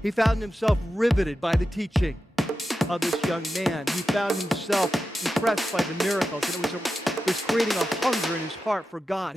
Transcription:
0.26 kick loud
0.68 kick loud
1.11 kick loud
1.53 kick loud
1.96 kick loud
2.38 kick loud
2.38 snare soft
2.38 closed hi-hat medium
2.49 high bongo soft
2.60 open hi-hat loud
2.70 snare soft
2.70 closed hi-hat medium
2.81 kick loud
2.81 closed hi-hat medium
3.02 snare medium
3.02 open hi-hat loud
3.13 closed hi-hat medium
3.13 high bongo medium
3.24 kick loud
3.24 snare medium
3.24 closed hi-hat medium
3.45 open hi-hat loud
3.55 closed hi-hat medium
3.66 kick loud
3.66 closed hi-hat medium
3.66 high bongo soft
3.87 snare medium
3.87 open hi-hat loud
3.98 closed hi-hat medium
4.09 kick loud
4.09 snare medium
4.09 closed hi-hat medium
4.30 open hi-hat loud
4.30 high bongo medium
4.41 closed hi-hat medium
4.51 kick loud
4.51 closed hi-hat medium
4.72 snare medium
4.72 open hi-hat loud
4.83 closed hi-hat medium
4.83 high bongo soft
4.94 kick loud
4.94 snare medium
4.94 closed hi-hat medium
5.15 open hi-hat loud
5.26 snare medium
5.26 closed hi-hat medium
5.36 kick loud
5.36 closed hi-hat medium
5.47 high bongo medium
5.58 snare medium
5.58 open hi-hat loud
5.68 closed hi-hat medium
5.79 kick loud
5.79 snare medium
5.79 closed hi-hat medium
6.00 snare medium
6.00 open hi-hat loud
6.00 high bongo soft
6.11 closed hi-hat medium
6.21 kick loud
6.21 snare medium
6.21 closed hi-hat medium
6.43 snare medium
6.43 open hi-hat loud
6.53 closed hi-hat medium
6.64 kick loud
6.64 snare medium
6.64 closed hi-hat medium
6.64 high bongo medium
6.85 snare medium
6.85 open hi-hat loud
6.96 closed hi-hat medium
7.07 kick loud
7.07 snare medium
7.07 closed hi-hat medium
7.17 high bongo soft
7.28 snare medium
7.28 open hi-hat loud
7.38 closed hi-hat medium
7.49 kick loud
7.49 snare medium
7.49 closed hi-hat medium
7.60 snare medium
7.70 snare loud
7.70 open hi-hat loud
7.81 snare medium
7.81 closed hi-hat medium
7.81 high bongo medium
7.92 kick loud
7.92 snare loud
7.92 closed hi-hat medium
8.02 snare medium
8.13 snare loud
8.13 open hi-hat loud
8.24 snare medium
8.24 closed hi-hat medium

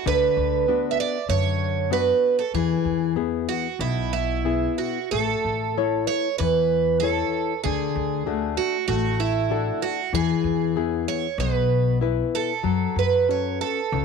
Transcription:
0.06 0.26 D2 medium
0.06 0.65 D3 medium
0.06 0.90 B4 loud
0.37 0.97 D2 medium
0.68 1.17 B3 soft
0.68 1.17 D4 soft
0.68 1.18 F#4 soft
0.91 0.98 E5 medium
1.00 1.29 D5 medium
1.28 2.10 F#2 medium
1.28 1.89 D3 medium
1.28 1.92 C#5 loud
1.91 2.41 B3 soft
1.91 2.41 D4 soft
1.91 2.42 F#4 medium
1.91 2.36 B4 medium
2.39 2.54 A4 medium
2.54 2.74 E2 medium
2.54 3.15 E3 medium
2.54 3.13 G#4 medium
2.85 3.46 E2 medium
3.16 3.67 B3 soft
3.16 3.67 E4 soft
3.16 3.67 G#4 soft
3.49 3.80 F#4 medium
3.79 4.65 B1 medium
3.79 4.43 B2 medium
3.79 4.12 E4 medium
4.13 4.75 E4 medium
4.45 4.98 B3 soft
4.45 4.98 E4 soft
4.45 4.98 G#4 soft
4.78 5.09 F#4 medium
5.11 5.33 A1 medium
5.11 5.74 A3 medium
5.11 6.07 A4 medium
5.45 6.06 A1 medium
5.77 6.27 E4 soft
5.77 6.27 A4 soft
5.77 6.28 C#5 soft
6.07 6.37 C#5 medium
6.38 7.21 E2 medium
6.38 7.01 E3 medium
6.38 6.99 B4 medium
7.00 7.53 E4 soft
7.00 7.63 A4 medium
7.00 7.53 A4 soft
7.00 7.53 C#5 soft
7.64 7.85 D2 medium
7.64 8.25 D3 medium
7.64 8.54 G#4 medium
7.96 8.56 D2 medium
8.26 8.76 A3 medium
8.26 8.76 D4 soft
8.26 8.76 F#4 soft
8.57 8.86 F#4 medium
8.88 9.69 A1 medium
8.88 9.49 A3 medium
8.88 9.20 F#4 medium
9.20 9.84 E4 medium
9.50 10.00 D4 soft
9.50 10.00 F#4 soft
9.50 10.01 A4 soft
9.82 10.14 F#4 medium
10.13 10.33 E2 medium
10.13 10.74 E3 medium
10.13 11.04 G#4 medium
10.44 11.05 E2 medium
10.76 11.26 B3 soft
10.76 11.26 E4 soft
10.76 11.26 G#4 medium
11.08 11.39 C#5 medium
11.38 12.20 B1 medium
11.38 12.00 B2 medium
11.38 11.98 B4 medium
12.01 12.51 B3 soft
12.01 12.52 E4 soft
12.01 12.52 B4 soft
12.35 12.98 A4 medium
12.63 12.85 F#2 medium
12.63 13.26 F#3 medium
12.96 13.58 F#2 medium
12.96 13.30 B4 medium
13.29 13.80 C#4 soft
13.29 13.80 F#4 soft
13.29 13.80 A4 soft
13.29 13.61 C#5 medium
13.61 14.04 A4 medium
13.92 14.04 C#2 medium
13.92 14.04 C#3 medium

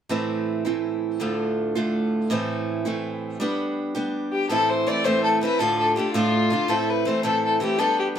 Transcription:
0.09 0.65 A2 medium
0.09 0.65 E3 medium
0.09 0.65 A3 medium
0.09 0.65 C4 medium
0.09 0.64 E4 medium
0.65 1.19 A2 soft
0.65 1.21 E3 medium
0.65 1.21 A3 soft
0.65 1.21 C4 soft
0.65 1.20 E4 medium
1.20 1.75 D2 medium
1.20 1.75 A2 medium
1.20 1.76 D3 medium
1.20 1.75 A3 medium
1.20 1.75 D4 medium
1.20 1.74 F4 medium
1.75 2.32 D2 soft
1.75 2.29 A2 soft
1.75 2.30 D3 medium
1.75 2.30 A3 medium
1.75 2.31 D4 soft
1.75 2.31 F4 medium
2.30 2.85 A2 medium
2.30 2.86 E3 medium
2.30 2.85 A3 medium
2.30 2.85 C4 medium
2.30 2.84 E4 medium
2.85 3.41 A2 soft
2.85 3.39 E3 medium
2.85 3.41 A3 medium
2.85 3.41 C4 medium
2.85 3.40 E4 medium
3.40 3.95 G3 medium
3.40 3.95 B3 medium
3.40 3.94 D4 medium
3.40 3.93 G4 medium
3.95 4.50 G3 soft
3.95 4.50 B3 medium
3.95 4.51 D4 medium
3.95 4.50 G4 medium
4.32 4.49 G4 medium
4.50 4.87 A2 medium
4.50 4.85 E3 medium
4.50 4.89 A3 medium
4.50 4.87 C4 medium
4.50 4.88 E4 medium
4.50 4.71 A4 medium
4.70 4.89 C5 medium
4.87 5.04 E3 soft
4.87 5.05 A3 medium
4.87 5.04 C4 medium
4.87 5.05 E4 medium
4.87 5.06 D5 medium
5.04 5.42 A2 medium
5.04 5.40 E3 medium
5.04 5.43 A3 medium
5.04 5.41 C4 medium
5.04 5.43 E4 medium
5.04 5.23 C5 loud
5.24 5.41 A4 medium
5.41 5.60 E3 medium
5.41 5.59 A3 medium
5.41 5.60 C4 medium
5.41 5.61 E4 medium
5.41 5.61 B4 medium
5.59 5.97 D2 medium
5.59 5.97 A2 medium
5.59 5.95 D3 medium
5.59 5.96 A3 medium
5.59 5.97 D4 medium
5.59 5.98 F4 medium
5.59 5.78 A4 medium
5.79 5.96 A4 medium
5.96 6.14 D3 soft
5.96 6.14 A3 medium
5.96 6.15 D4 medium
5.96 6.15 F4 medium
5.96 6.13 G4 medium
6.14 6.52 D2 medium
6.14 6.52 A2 medium
6.14 6.49 D3 medium
6.14 6.51 A3 medium
6.14 6.52 D4 medium
6.14 6.71 F4 medium
6.14 6.52 F4 medium
6.50 6.68 D3 medium
6.50 6.69 A3 medium
6.50 6.69 D4 medium
6.50 6.70 F4 medium
6.68 7.06 A2 medium
6.68 7.04 E3 medium
6.68 7.07 A3 medium
6.68 7.06 C4 medium
6.68 7.07 E4 medium
6.68 6.91 A4 medium
6.90 7.08 B4 medium
7.05 7.23 E3 medium
7.05 7.24 A3 medium
7.05 7.23 C4 medium
7.05 7.24 E4 medium
7.05 7.23 C5 medium
7.23 7.61 A2 medium
7.23 7.59 E3 medium
7.23 7.61 A3 medium
7.23 7.60 C4 medium
7.23 7.62 E4 medium
7.23 7.42 A4 medium
7.45 7.61 A4 medium
7.60 7.78 E3 medium
7.60 7.80 A3 medium
7.60 7.79 C4 medium
7.60 7.80 E4 medium
7.60 7.80 G4 medium
7.79 8.14 G3 medium
7.79 8.16 B3 medium
7.79 8.17 D4 medium
7.79 8.17 G4 medium
7.79 7.99 A4 medium
8.00 8.07 G4 medium

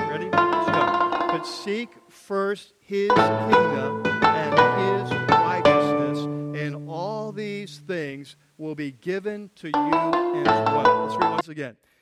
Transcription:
0.00 1.86 A4 medium
0.00 0.82 B4 medium
0.33 0.67 F4 medium
0.38 0.52 F4 medium
0.53 0.68 E4 medium
0.68 2.86 F4 medium
0.74 0.78 F4 medium
0.81 0.85 F4 soft
0.87 0.92 F4 medium
0.94 0.99 F4 soft
1.00 1.06 F4 soft
1.12 1.14 F4 soft
1.12 1.19 F4 soft
1.20 1.27 F4 soft
1.29 1.35 F4 soft
3.10 3.17 B4 medium
3.16 4.58 A2 medium
3.16 3.84 A4 medium
3.16 3.51 A4 medium
3.52 3.84 B4 medium
3.52 4.19 B4 medium
3.84 4.04 A4 medium
4.05 4.58 B4 medium
4.22 5.28 A4 medium
4.22 4.57 A4 medium
4.52 5.65 D5 medium
4.57 5.65 B2 medium
4.57 5.11 B4 medium
4.57 5.26 B4 medium
5.11 6.89 B4 medium
5.28 7.19 A4 medium
5.28 5.64 A4 medium
5.65 7.84 D3 medium
5.65 8.18 D5 medium
9.74 9.90 D4 medium
9.93 10.08 E4 medium
10.13 10.44 F4 medium
10.45 11.41 A2 soft
10.45 10.63 A4 medium
10.66 10.81 A4 medium
10.85 11.16 B4 medium
11.22 11.36 A4 medium

